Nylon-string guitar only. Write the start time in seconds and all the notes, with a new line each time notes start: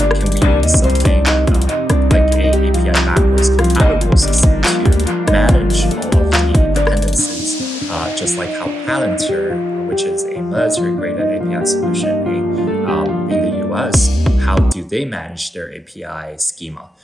0.00 D4 D5
0.42 D4 D5
0.63 D#4 D#5
0.83 C4 C5
1.05 D4 D5
1.27 D#4 D#5
1.48 F3 F4
1.69 D#4 D#5
1.89 D4 D5
2.11 D#4 D#5
2.43 D#4 D#5
2.53 G3 G4
2.74 F3 F4
3.16 G3 G4
3.59 F3 F4
3.80 D#4 D#5
4.01 F3 F4
4.22 D4 D5
4.43 D#4 D#5
4.64 F3 F4
4.85 G3 G4
5.06 F3 F4
5.27 D#4 D#5
5.50 F3 F4
5.82 F3 F4
5.91 A3 A4
6.12 G3 G4
6.33 F3 F4
6.55 D#4 D#5
6.76 D4 D5
7.18 D4 D5
7.39 D#4 D#5
7.59 C4 C5
7.81 D4 D5
8.03 D#4 D#5
8.24 F3 F4
8.45 D#4 D#5
8.66 D4 D5
8.88 D#4 D#5
9.19 D#4 D#5
9.29 G3 G4
9.50 F3 F4
9.92 G3 G4
10.35 F3 F4
10.56 D#4 D#5
10.77 F3 F4
10.98 D4 D5
11.19 D#4 D#5
11.40 F3 F4
11.61 G3 G4
11.83 F3 F4
12.03 D#4 D#5
12.26 F3 F4
12.58 F3 F4
12.67 A3 A4
12.88 G3 G4
13.09 F3 F4
13.31 D#4 D#5
13.52 D4 D5